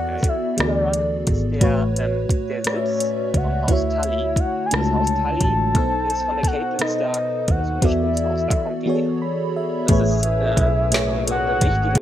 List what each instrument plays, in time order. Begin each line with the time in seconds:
Already playing: fingered electric bass E2, fm electric piano E3 B3 F#4 A4 D5, soft synth lead F#5
0.23 muted fingered electric bass stroke, kick, closed hi-hat
0.29 soft synth lead E5
0.54 fm electric piano E3 B3, soft synth lead E5
0.58 fingered electric bass D2, fm electric piano F#4 G#4 D5, soft synth lead D5, cross-stick, closed hi-hat
0.66 fm electric piano A4
0.93 closed hi-hat
1.27 fingered electric bass G#1, kick, closed hi-hat
1.60 fingered electric bass A1, fm electric piano A2 A3 F#4 B4 C#5, kick, closed hi-hat
1.96 closed hi-hat
2.29 muted fingered electric bass stroke, kick, closed hi-hat
2.64 fm electric piano A2 A3 F#4 B4, soft synth lead C#5, cross-stick, closed hi-hat
2.69 fm electric piano D5
2.76 fm electric piano E5
3.00 closed hi-hat
3.34 fingered electric bass C#2, soft synth lead F#5, kick, closed hi-hat
3.67 fingered electric bass D2, fm electric piano D3 A3 E4 F#4, soft synth lead E5, kick, closed hi-hat
3.72 fm electric piano C#5
4.03 closed hi-hat
4.36 soft synth lead F#5, muted fingered electric bass stroke, kick, closed hi-hat
4.66 soft synth lead G#5
4.71 fingered electric bass C#2, fm electric piano G#3 A3 D4 E4 F4, soft synth lead A5, cross-stick, closed hi-hat
4.80 fm electric piano F#4
5.07 closed hi-hat
5.41 fingered electric bass A1, soft synth lead A5, kick, closed hi-hat
5.75 fingered electric bass B1, fm electric piano B2 B3 D#4 A4 C5, kick, closed hi-hat
6.10 closed hi-hat
6.43 soft synth lead F#5, muted fingered electric bass stroke, kick, closed hi-hat
6.79 fm electric piano B2 B3 D#4 A4 B4, soft synth lead D#5, cross-stick, closed hi-hat
6.89 fm electric piano C5
7.14 closed hi-hat
7.48 fingered electric bass D#2, soft synth lead F#5, kick, closed hi-hat
7.81 fingered electric bass E2, fm electric piano E3 B3 F#4 A4, soft synth lead E5, kick, closed hi-hat
7.85 fm electric piano D5
8.17 closed hi-hat
8.50 muted fingered electric bass stroke, kick, closed hi-hat
8.85 fm electric piano E3 B3 F#4 G#4 C#5
8.95 fm electric piano A4
9.22 fm electric piano B5
9.56 fm electric piano E5
9.88 fingered electric bass A1, fm electric piano A2 A3 G#4 B4, tonewheel organ A3 C#4 G#4, soft synth lead E5, kick, closed hi-hat
9.92 fm electric piano C#5
10.23 closed hi-hat
10.57 fingered electric bass B1, kick, closed hi-hat
10.91 fm electric piano A2 A3 G#4 B4, snare, closed hi-hat
10.95 fm electric piano C#5
11.28 soft synth lead F#5, closed hi-hat
11.61 fingered electric bass G#1, kick, closed hi-hat